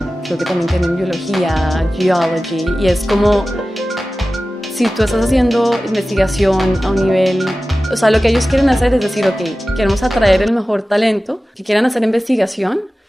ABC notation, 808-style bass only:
X:1
M:4/4
L:1/16
Q:"Swing 16ths" 1/4=137
K:Am
V:1 name="808-style bass" clef=bass
z6 D,, z6 z D,,2 | A,,, z6 z E,,,2 E,,,6 | z6 G,,, z6 z G,,,2 | C,, z6 z G,,,2 G,,,6 |
z6 D,, z3 D,,4- D,, A,,, | z8 E,,,2 E,,,6 |]